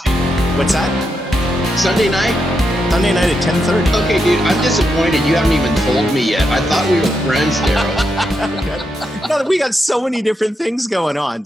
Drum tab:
HH |x-x-x-x-x-x-x-x-|x-x-x-x-x-x-x-x-|x-x-x-x-x-x-x-x-|x-x-x-x-x-x-x---|
SD |----o-------o---|----o-------o---|----o-------o---|----o-------o-oo|
BD |o-o-o---o-------|o-o-o---o-----o-|--o-o---o-------|o-o-o-o---------|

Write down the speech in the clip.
Night, what's that? Sunday night. Sunday night at 10:30. Okay, dude, I'm disappointed. You haven't even told me yet. I thought we were friends, Darrell. no, we got so many different things going on.